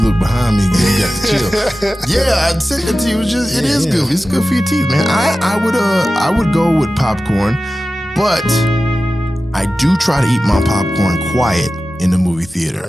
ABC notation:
X:1
M:4/4
L:1/16
Q:"Swing" 1/4=57
K:F#mix
V:1 name="Muted trumpet"
G8- G2 z6 | c4 A4 G2 F4 G2- | G3 z A4 c6 z2 |]
V:2 name="Hollow-body jazz guitar"
z2 [G,B,FA]6 z2 [^E,B,D]6 | z2 [F,A,DG]4 [A,DG]8- [A,DG]2 | [G,CE]8 [D,=G,CE]8 |]
V:3 name="Upright bass" clef=bass
G,,,8 C,,8 | F,,8 C,,8 | A,,,4- (3A,,,2 E,,2 A,,2 D,,8 |]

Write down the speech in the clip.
look behind me and you got the chill. yeah, I sent it to you. It's just it is good. It's good for your teeth, man. I I would uh I would go with popcorn, but I do try to eat my popcorn quiet in the movie theater.